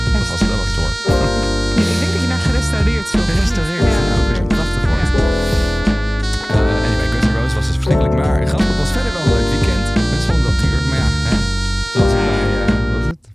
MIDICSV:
0, 0, Header, 1, 6, 480
1, 0, Start_track
1, 0, Tempo, 681818
1, 765, Time_signature, 4, 2, 24, 8
1, 9229, End_track
2, 0, Start_track
2, 0, Title_t, "Muted trumpet"
2, 0, Program_c, 0, 59
2, 0, Note_on_c, 0, 70, 105
2, 2212, Note_off_c, 0, 70, 0
2, 2225, Note_on_c, 0, 67, 104
2, 2439, Note_off_c, 0, 67, 0
2, 2467, Note_on_c, 0, 65, 107
2, 3062, Note_off_c, 0, 65, 0
2, 3182, Note_on_c, 0, 65, 91
2, 3418, Note_on_c, 0, 62, 88
2, 3429, Note_off_c, 0, 65, 0
2, 4371, Note_off_c, 0, 62, 0
2, 4381, Note_on_c, 0, 66, 92
2, 4597, Note_off_c, 0, 66, 0
2, 4619, Note_on_c, 0, 67, 91
2, 5544, Note_off_c, 0, 67, 0
2, 6056, Note_on_c, 0, 66, 93
2, 6293, Note_on_c, 0, 65, 105
2, 6303, Note_off_c, 0, 66, 0
2, 7009, Note_off_c, 0, 65, 0
2, 7015, Note_on_c, 0, 67, 96
2, 7255, Note_on_c, 0, 70, 103
2, 7266, Note_off_c, 0, 67, 0
2, 9229, Note_off_c, 0, 70, 0
2, 9229, End_track
3, 0, Start_track
3, 0, Title_t, "Grand piano"
3, 0, Program_c, 1, 0
3, 0, Note_on_c, 1, 55, 65
3, 0, Note_on_c, 1, 58, 63
3, 0, Note_on_c, 1, 62, 56
3, 0, Note_on_c, 1, 65, 59
3, 0, Note_on_c, 1, 70, 71
3, 721, Note_off_c, 1, 55, 0
3, 728, Note_off_c, 1, 58, 0
3, 735, Note_off_c, 1, 62, 0
3, 736, Note_on_c, 1, 55, 73
3, 741, Note_off_c, 1, 65, 0
3, 749, Note_off_c, 1, 70, 0
3, 750, Note_on_c, 1, 58, 70
3, 765, Note_on_c, 1, 62, 67
3, 778, Note_on_c, 1, 65, 70
3, 792, Note_on_c, 1, 72, 83
3, 2642, Note_off_c, 1, 55, 0
3, 2649, Note_off_c, 1, 58, 0
3, 2656, Note_off_c, 1, 62, 0
3, 2660, Note_on_c, 1, 55, 62
3, 2663, Note_off_c, 1, 65, 0
3, 2670, Note_off_c, 1, 72, 0
3, 2672, Note_on_c, 1, 58, 59
3, 2688, Note_on_c, 1, 62, 61
3, 2702, Note_on_c, 1, 65, 56
3, 2715, Note_on_c, 1, 69, 70
3, 3613, Note_off_c, 1, 55, 0
3, 3618, Note_on_c, 1, 56, 56
3, 3619, Note_off_c, 1, 58, 0
3, 3627, Note_off_c, 1, 62, 0
3, 3631, Note_on_c, 1, 60, 54
3, 3634, Note_off_c, 1, 65, 0
3, 3641, Note_off_c, 1, 69, 0
3, 3644, Note_on_c, 1, 62, 53
3, 3658, Note_on_c, 1, 64, 54
3, 3673, Note_on_c, 1, 71, 66
3, 4572, Note_off_c, 1, 56, 0
3, 4578, Note_off_c, 1, 60, 0
3, 4579, Note_on_c, 1, 57, 65
3, 4585, Note_off_c, 1, 62, 0
3, 4592, Note_off_c, 1, 64, 0
3, 4593, Note_on_c, 1, 60, 56
3, 4600, Note_off_c, 1, 71, 0
3, 4607, Note_on_c, 1, 63, 58
3, 4620, Note_on_c, 1, 67, 54
3, 4634, Note_on_c, 1, 69, 69
3, 5532, Note_off_c, 1, 57, 0
3, 5536, Note_on_c, 1, 54, 70
3, 5539, Note_off_c, 1, 60, 0
3, 5546, Note_off_c, 1, 63, 0
3, 5551, Note_on_c, 1, 60, 70
3, 5553, Note_off_c, 1, 67, 0
3, 5560, Note_off_c, 1, 69, 0
3, 5565, Note_on_c, 1, 62, 64
3, 5579, Note_on_c, 1, 76, 67
3, 5593, Note_on_c, 1, 69, 84
3, 6491, Note_off_c, 1, 54, 0
3, 6498, Note_off_c, 1, 60, 0
3, 6499, Note_on_c, 1, 55, 64
3, 6505, Note_off_c, 1, 62, 0
3, 6511, Note_on_c, 1, 58, 61
3, 6513, Note_off_c, 1, 76, 0
3, 6520, Note_off_c, 1, 69, 0
3, 6525, Note_on_c, 1, 62, 60
3, 6538, Note_on_c, 1, 65, 59
3, 6553, Note_on_c, 1, 70, 70
3, 8401, Note_off_c, 1, 55, 0
3, 8410, Note_off_c, 1, 58, 0
3, 8412, Note_on_c, 1, 55, 79
3, 8417, Note_off_c, 1, 62, 0
3, 8423, Note_off_c, 1, 65, 0
3, 8426, Note_on_c, 1, 58, 69
3, 8430, Note_off_c, 1, 70, 0
3, 8440, Note_on_c, 1, 62, 70
3, 8454, Note_on_c, 1, 65, 76
3, 8467, Note_on_c, 1, 67, 91
3, 9229, Note_off_c, 1, 55, 0
3, 9229, Note_off_c, 1, 58, 0
3, 9229, Note_off_c, 1, 62, 0
3, 9229, Note_off_c, 1, 65, 0
3, 9229, Note_off_c, 1, 67, 0
3, 9229, End_track
4, 0, Start_track
4, 0, Title_t, "Fingered electric bass"
4, 0, Program_c, 2, 33
4, 0, Note_on_c, 2, 34, 93
4, 168, Note_off_c, 2, 34, 0
4, 289, Note_on_c, 2, 30, 85
4, 648, Note_off_c, 2, 30, 0
4, 767, Note_on_c, 2, 31, 100
4, 1222, Note_off_c, 2, 31, 0
4, 1252, Note_on_c, 2, 41, 79
4, 1705, Note_off_c, 2, 41, 0
4, 1731, Note_on_c, 2, 38, 91
4, 2089, Note_off_c, 2, 38, 0
4, 2209, Note_on_c, 2, 30, 87
4, 2568, Note_off_c, 2, 30, 0
4, 2689, Note_on_c, 2, 31, 86
4, 3143, Note_off_c, 2, 31, 0
4, 3168, Note_on_c, 2, 29, 82
4, 3622, Note_off_c, 2, 29, 0
4, 3651, Note_on_c, 2, 28, 96
4, 4104, Note_off_c, 2, 28, 0
4, 4126, Note_on_c, 2, 32, 80
4, 4487, Note_off_c, 2, 32, 0
4, 4607, Note_on_c, 2, 33, 88
4, 5062, Note_off_c, 2, 33, 0
4, 5089, Note_on_c, 2, 36, 82
4, 5543, Note_off_c, 2, 36, 0
4, 5569, Note_on_c, 2, 38, 99
4, 6023, Note_off_c, 2, 38, 0
4, 6052, Note_on_c, 2, 30, 86
4, 6410, Note_off_c, 2, 30, 0
4, 6527, Note_on_c, 2, 31, 98
4, 6982, Note_off_c, 2, 31, 0
4, 7010, Note_on_c, 2, 34, 95
4, 7369, Note_off_c, 2, 34, 0
4, 7489, Note_on_c, 2, 38, 94
4, 7943, Note_off_c, 2, 38, 0
4, 7968, Note_on_c, 2, 30, 96
4, 8328, Note_off_c, 2, 30, 0
4, 8444, Note_on_c, 2, 31, 100
4, 8900, Note_off_c, 2, 31, 0
4, 8926, Note_on_c, 2, 34, 84
4, 9229, Note_off_c, 2, 34, 0
4, 9229, End_track
5, 0, Start_track
5, 0, Title_t, "Muted fingered electric bass strokes"
5, 191, Note_on_c, 9, 29, 47
5, 262, Note_off_c, 9, 29, 0
5, 2111, Note_on_c, 9, 29, 45
5, 2181, Note_off_c, 9, 29, 0
5, 2590, Note_on_c, 9, 29, 42
5, 2661, Note_off_c, 9, 29, 0
5, 6432, Note_on_c, 9, 29, 46
5, 6502, Note_off_c, 9, 29, 0
5, 9229, End_track
6, 0, Start_track
6, 0, Title_t, "Drums"
6, 39, Note_on_c, 9, 42, 77
6, 48, Note_on_c, 9, 36, 77
6, 110, Note_off_c, 9, 42, 0
6, 119, Note_off_c, 9, 36, 0
6, 279, Note_on_c, 9, 42, 106
6, 291, Note_on_c, 9, 38, 107
6, 350, Note_off_c, 9, 42, 0
6, 362, Note_off_c, 9, 38, 0
6, 525, Note_on_c, 9, 42, 77
6, 595, Note_off_c, 9, 42, 0
6, 765, Note_on_c, 9, 36, 96
6, 765, Note_on_c, 9, 42, 82
6, 835, Note_off_c, 9, 36, 0
6, 835, Note_off_c, 9, 42, 0
6, 1004, Note_on_c, 9, 42, 76
6, 1074, Note_off_c, 9, 42, 0
6, 1250, Note_on_c, 9, 42, 87
6, 1253, Note_on_c, 9, 38, 100
6, 1320, Note_off_c, 9, 42, 0
6, 1323, Note_off_c, 9, 38, 0
6, 1480, Note_on_c, 9, 46, 51
6, 1550, Note_off_c, 9, 46, 0
6, 1727, Note_on_c, 9, 42, 96
6, 1729, Note_on_c, 9, 36, 94
6, 1797, Note_off_c, 9, 42, 0
6, 1799, Note_off_c, 9, 36, 0
6, 1959, Note_on_c, 9, 42, 76
6, 1970, Note_on_c, 9, 36, 82
6, 2030, Note_off_c, 9, 42, 0
6, 2041, Note_off_c, 9, 36, 0
6, 2200, Note_on_c, 9, 42, 101
6, 2212, Note_on_c, 9, 38, 107
6, 2271, Note_off_c, 9, 42, 0
6, 2283, Note_off_c, 9, 38, 0
6, 2353, Note_on_c, 9, 36, 83
6, 2423, Note_off_c, 9, 36, 0
6, 2447, Note_on_c, 9, 42, 76
6, 2517, Note_off_c, 9, 42, 0
6, 2687, Note_on_c, 9, 36, 102
6, 2687, Note_on_c, 9, 42, 83
6, 2757, Note_off_c, 9, 36, 0
6, 2757, Note_off_c, 9, 42, 0
6, 2926, Note_on_c, 9, 42, 74
6, 2930, Note_on_c, 9, 36, 86
6, 2996, Note_off_c, 9, 42, 0
6, 3000, Note_off_c, 9, 36, 0
6, 3170, Note_on_c, 9, 42, 92
6, 3173, Note_on_c, 9, 38, 97
6, 3241, Note_off_c, 9, 42, 0
6, 3243, Note_off_c, 9, 38, 0
6, 3401, Note_on_c, 9, 42, 65
6, 3405, Note_on_c, 9, 36, 72
6, 3471, Note_off_c, 9, 42, 0
6, 3476, Note_off_c, 9, 36, 0
6, 3542, Note_on_c, 9, 36, 86
6, 3613, Note_off_c, 9, 36, 0
6, 3648, Note_on_c, 9, 42, 101
6, 3649, Note_on_c, 9, 36, 97
6, 3718, Note_off_c, 9, 42, 0
6, 3719, Note_off_c, 9, 36, 0
6, 3880, Note_on_c, 9, 42, 80
6, 3889, Note_on_c, 9, 36, 88
6, 3950, Note_off_c, 9, 42, 0
6, 3960, Note_off_c, 9, 36, 0
6, 4119, Note_on_c, 9, 42, 112
6, 4131, Note_on_c, 9, 38, 112
6, 4190, Note_off_c, 9, 42, 0
6, 4202, Note_off_c, 9, 38, 0
6, 4363, Note_on_c, 9, 42, 75
6, 4434, Note_off_c, 9, 42, 0
6, 4604, Note_on_c, 9, 36, 97
6, 4604, Note_on_c, 9, 42, 84
6, 4674, Note_off_c, 9, 42, 0
6, 4675, Note_off_c, 9, 36, 0
6, 4843, Note_on_c, 9, 42, 75
6, 4913, Note_off_c, 9, 42, 0
6, 5086, Note_on_c, 9, 42, 90
6, 5089, Note_on_c, 9, 38, 106
6, 5156, Note_off_c, 9, 42, 0
6, 5159, Note_off_c, 9, 38, 0
6, 5317, Note_on_c, 9, 42, 72
6, 5388, Note_off_c, 9, 42, 0
6, 5566, Note_on_c, 9, 42, 103
6, 5567, Note_on_c, 9, 36, 102
6, 5637, Note_off_c, 9, 36, 0
6, 5637, Note_off_c, 9, 42, 0
6, 5799, Note_on_c, 9, 42, 79
6, 5809, Note_on_c, 9, 36, 89
6, 5870, Note_off_c, 9, 42, 0
6, 5880, Note_off_c, 9, 36, 0
6, 6039, Note_on_c, 9, 42, 100
6, 6051, Note_on_c, 9, 38, 114
6, 6109, Note_off_c, 9, 42, 0
6, 6121, Note_off_c, 9, 38, 0
6, 6287, Note_on_c, 9, 42, 83
6, 6357, Note_off_c, 9, 42, 0
6, 6525, Note_on_c, 9, 36, 105
6, 6525, Note_on_c, 9, 42, 87
6, 6596, Note_off_c, 9, 36, 0
6, 6596, Note_off_c, 9, 42, 0
6, 6763, Note_on_c, 9, 42, 72
6, 6769, Note_on_c, 9, 36, 89
6, 6834, Note_off_c, 9, 42, 0
6, 6839, Note_off_c, 9, 36, 0
6, 7010, Note_on_c, 9, 42, 84
6, 7013, Note_on_c, 9, 38, 108
6, 7081, Note_off_c, 9, 42, 0
6, 7084, Note_off_c, 9, 38, 0
6, 7238, Note_on_c, 9, 42, 65
6, 7244, Note_on_c, 9, 36, 86
6, 7308, Note_off_c, 9, 42, 0
6, 7314, Note_off_c, 9, 36, 0
6, 7380, Note_on_c, 9, 36, 88
6, 7450, Note_off_c, 9, 36, 0
6, 7483, Note_on_c, 9, 42, 102
6, 7486, Note_on_c, 9, 36, 95
6, 7554, Note_off_c, 9, 42, 0
6, 7557, Note_off_c, 9, 36, 0
6, 7717, Note_on_c, 9, 42, 76
6, 7728, Note_on_c, 9, 36, 87
6, 7788, Note_off_c, 9, 42, 0
6, 7799, Note_off_c, 9, 36, 0
6, 7958, Note_on_c, 9, 42, 105
6, 7970, Note_on_c, 9, 38, 102
6, 8029, Note_off_c, 9, 42, 0
6, 8041, Note_off_c, 9, 38, 0
6, 8202, Note_on_c, 9, 42, 76
6, 8272, Note_off_c, 9, 42, 0
6, 8441, Note_on_c, 9, 42, 84
6, 8443, Note_on_c, 9, 36, 110
6, 8512, Note_off_c, 9, 42, 0
6, 8513, Note_off_c, 9, 36, 0
6, 8683, Note_on_c, 9, 42, 73
6, 8753, Note_off_c, 9, 42, 0
6, 8927, Note_on_c, 9, 42, 97
6, 8930, Note_on_c, 9, 38, 105
6, 8997, Note_off_c, 9, 42, 0
6, 9000, Note_off_c, 9, 38, 0
6, 9158, Note_on_c, 9, 46, 47
6, 9228, Note_off_c, 9, 46, 0
6, 9229, End_track
0, 0, End_of_file